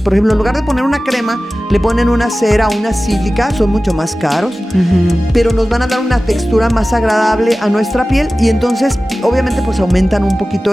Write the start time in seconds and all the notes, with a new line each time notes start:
Already playing: B1
0.29 A#1 F3 G#3 C4 D#4 G#4 A#4 D#5 A#5, kick, closed hi-hat
0.70 closed hi-hat
0.91 D2 D6
1.10 snare, closed hi-hat
1.51 D2 C6, closed hi-hat
1.70 D2, kick
1.90 A#1, closed hi-hat
2.30 G#5, closed hi-hat
2.50 C2, kick, cross-stick
2.70 snare, closed hi-hat
2.91 A#1
3.10 A1 F3 G#3 C4 D#4 G5, open hi-hat
3.32 G#5
3.49 G#1 G3 G#3 C4 D#4 C5 F5 G#5, kick, closed hi-hat
3.90 closed hi-hat
4.11 F2
4.30 snare, closed hi-hat
4.70 F2, closed hi-hat
4.91 F2
5.10 D2, closed hi-hat
5.30 kick
5.50 kick, closed hi-hat
5.71 C2, cross-stick
5.90 snare, closed hi-hat
6.11 A#1, kick
6.29 C2 G3 A#3 D4 D#4 F4 A#4 F5, open hi-hat
6.38 F4
6.70 A#5, kick, closed hi-hat
7.10 closed hi-hat
7.31 A#1 G#5
7.50 snare, closed hi-hat
7.90 A#1 G5, closed hi-hat
8.10 A#1, kick
8.30 D2, closed hi-hat
8.70 closed hi-hat
8.90 C2, kick, cross-stick
9.10 G3 A#3 D4 F4 G#5, snare, closed hi-hat
9.31 D2
9.49 C2 G3 A#3 C4 D#4 D#5, open hi-hat
9.90 C2 G5, kick, closed hi-hat
10.30 closed hi-hat
10.51 G2